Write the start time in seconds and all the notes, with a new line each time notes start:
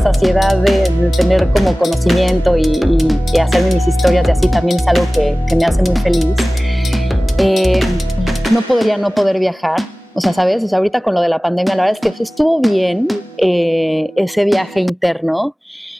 Already playing: E1 E4 B4 E5
0.14 closed hi-hat
0.24 snare
0.42 tambourine
0.49 B1, closed hi-hat
0.68 snare
0.85 closed hi-hat
1.13 tambourine
1.21 snare, closed hi-hat
1.39 kick
1.57 snare, closed hi-hat
1.67 snare
1.85 tambourine
1.92 B1, closed hi-hat
2.10 snare
2.28 E1, closed hi-hat
2.64 closed hi-hat
2.74 tambourine
2.82 E1 F#5, kick
3.00 closed hi-hat
3.10 snare
3.27 tambourine
3.35 B1, closed hi-hat
3.53 snare
3.71 closed hi-hat
3.99 tambourine
4.07 snare, closed hi-hat
4.25 kick
4.43 closed hi-hat
4.53 snare
4.71 tambourine
4.78 B1, closed hi-hat
4.96 snare
5.13 E1, closed hi-hat
5.50 closed hi-hat
5.60 tambourine
5.67 E1 E5, kick
5.86 closed hi-hat
5.96 snare
6.13 tambourine
6.21 B1, closed hi-hat
6.39 snare
6.57 closed hi-hat
6.85 tambourine
6.93 snare, closed hi-hat
7.11 kick
7.29 closed hi-hat
7.39 snare
7.56 tambourine
7.64 B1, closed hi-hat
7.74 snare
7.82 D1, snare
8.00 closed hi-hat, tambourine
8.10 closed hi-hat
8.18 high tom
8.28 snare
8.35 closed hi-hat
8.46 snare, tambourine
8.52 E4 B4 F#5
8.81 snare
9.17 snare
9.78 snare
10.24 snare
11.67 snare
12.03 snare
12.64 snare
13.10 snare
14.25 E5
14.52 snare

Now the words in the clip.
saciedad de, tener como conocimiento y, hacerme mis historias y así también es algo que, me hace muy feliz. Eh, no podría no poder viajar, o sea, ¿sabes? O sea, ahorita con lo de la pandemia, la verdad es que estuvo bien eh, ese viaje interno,